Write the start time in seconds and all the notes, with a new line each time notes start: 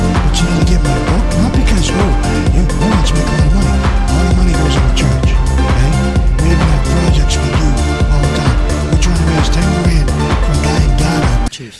Already playing: F3 C4 D4 A4
0.04 A3 D4 F4 C5 F5, closed hi-hat, shaker
0.15 A3 D4 F4 C5 G5, kick, clap, closed hi-hat, shaker
0.27 closed hi-hat, shaker
0.39 F1 A3 D4 F4 C5 F5, open hi-hat, shaker
0.50 closed hi-hat, shaker
0.62 kick, closed hi-hat, shaker
0.73 closed hi-hat, shaker
0.85 F1 A3 D4 F4 C5 F5, cross-stick, open hi-hat, shaker
0.96 cross-stick, closed hi-hat, shaker
1.08 kick, clap, closed hi-hat, shaker
1.20 A3 D4 F4 C5 D5, closed hi-hat, shaker
1.31 F1, cross-stick, open hi-hat, shaker
1.43 closed hi-hat, shaker
1.54 A3 D4 F4 C5 A5, kick, closed hi-hat, shaker
1.65 clap, closed hi-hat, shaker
1.77 F1, open hi-hat, shaker
1.89 A3 D4 F4 C5 G5, cross-stick, closed hi-hat, shaker
2.00 D4 G5, kick, clap, closed hi-hat, shaker
2.12 closed hi-hat, shaker
2.23 F1 A3 D4 F4 C5 F5, open hi-hat, shaker
2.35 closed hi-hat, shaker
2.46 kick, closed hi-hat, shaker
2.58 closed hi-hat, shaker
2.69 F1, cross-stick, open hi-hat, shaker
2.81 A3 D4 F4 C5 A5, closed hi-hat, shaker
2.92 kick, clap, closed hi-hat, shaker
3.04 A3 D4 F4 C5 D5, cross-stick, closed hi-hat, shaker
3.16 F1, open hi-hat, shaker
3.27 A3 D4 F4 C5 A5, closed hi-hat, shaker
3.39 C3 G3 C4 F4 G4 C5 F5, kick, closed hi-hat, shaker
3.50 closed hi-hat, shaker
3.62 C2, open hi-hat, shaker
3.73 G3 C4 F4 C5 F5, closed hi-hat, shaker
3.85 G3 C4 F4 C5 G5, kick, clap, closed hi-hat, shaker
3.96 closed hi-hat, shaker
4.08 C2 G3 C4 F4 C5 F5, open hi-hat, shaker
4.19 closed hi-hat, shaker
4.31 kick, closed hi-hat, shaker
4.42 closed hi-hat, shaker
4.54 C2 G3 C4 F4 C5 F5, cross-stick, open hi-hat, shaker
4.66 cross-stick, closed hi-hat, shaker
4.77 kick, clap, closed hi-hat, shaker
4.89 G3 C4 F4 C5 E5, closed hi-hat, shaker
5.00 C2, cross-stick, open hi-hat, shaker
5.12 closed hi-hat, shaker
5.23 G3 C4 F4 A4 C5 A5, kick, closed hi-hat, shaker
5.35 clap, closed hi-hat, shaker
5.46 C2, open hi-hat, shaker
5.58 G3 C4 F4 C5 G5, cross-stick, closed hi-hat, shaker
5.69 G3 C4 F4 C5 G5, kick, clap, closed hi-hat, shaker
5.81 closed hi-hat, shaker
5.92 C2 G3 C4 F4 C5 F5, open hi-hat, shaker
6.04 closed hi-hat, shaker
6.16 kick, closed hi-hat, shaker
6.27 closed hi-hat, shaker
6.39 C2, cross-stick, open hi-hat, shaker
6.50 G3 C4 F4 C5 A5, closed hi-hat, shaker
6.62 kick, clap, closed hi-hat, shaker
6.73 G3 C4 F4 C5 E5, cross-stick, closed hi-hat, shaker
6.85 C2, open hi-hat, shaker
6.96 G3 C4 F4 C5 A5, closed hi-hat, shaker
7.08 D3 A3 D4 F4 F5, kick, closed hi-hat, shaker
7.19 closed hi-hat, shaker
7.31 D2, open hi-hat, ride, shaker
7.43 A3 D4 F4 D5 F5, closed hi-hat, shaker
7.54 A3 D4 F4 D5 G5, kick, clap, closed hi-hat, shaker
7.66 closed hi-hat, shaker
7.77 D2 A3 D4 F4 D5 F5, open hi-hat, ride, shaker
7.89 closed hi-hat, shaker
8.00 kick, closed hi-hat, shaker
8.12 closed hi-hat, shaker
8.23 D2 A3 D4 F4 D5 F5, cross-stick, open hi-hat, ride, shaker
8.35 cross-stick, closed hi-hat, shaker
8.46 kick, clap, closed hi-hat, shaker
8.58 A3 D4 F4 D5 E5, closed hi-hat, shaker
8.69 D2, cross-stick, open hi-hat, ride, shaker
8.81 closed hi-hat, shaker
8.92 A3 D4 F4 G4 D5 A5, kick, closed hi-hat, shaker
9.04 clap, closed hi-hat, shaker
9.16 D2, open hi-hat, ride, shaker
9.27 A3 D4 F4 D5 G5, cross-stick, closed hi-hat, shaker
9.38 A3 D4 F4 G5, kick, clap, closed hi-hat, shaker
9.50 closed hi-hat, shaker
9.62 D2 A3 D4 F4 D5 F5, open hi-hat, ride, shaker
9.73 closed hi-hat, shaker
9.85 kick, closed hi-hat, shaker
9.96 closed hi-hat, shaker
10.08 D2, cross-stick, open hi-hat, ride, shaker
10.19 A3 D4 F4 D5 A5, closed hi-hat, shaker
10.31 kick, clap, closed hi-hat, shaker
10.43 A3 D4 F4 D5 E5, cross-stick, closed hi-hat, shaker
10.54 D2, open hi-hat, ride, shaker
10.66 A3 D4 F4 D5 A5, closed hi-hat, shaker
10.77 A#3 D4 F4 D5 F5, kick, closed hi-hat, shaker
10.89 closed hi-hat, shaker
11.00 A#1, open hi-hat, ride, shaker
11.12 A#3 D4 F4 D5 F5, closed hi-hat, shaker
11.23 A#3 D4 F4 D5 G5, kick, clap, closed hi-hat, shaker
11.35 closed hi-hat, shaker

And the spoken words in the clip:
But you need to get my book, not because ooh, you he wants to make a lot of money. All the money goes in the church. Okay. We even have projects we do all the time. We're trying to raise ten grand for a guy in Ghana Chief.